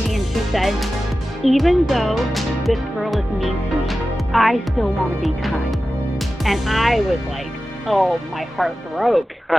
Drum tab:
CC |x---------------|----------------|----------------|----------------|
CP |--------x-------|--------x-------|--------x-------|--------x-------|
SD |--------o-------|--------o-------|--------o-------|--------o-------|
BD |o----------o----|o----------o----|o----------o----|o-----o----o----|

CC |--x-------------|----------------|
CP |----------------|----------------|
SD |o---------------|----------------|
BD |o-o-------------|----------------|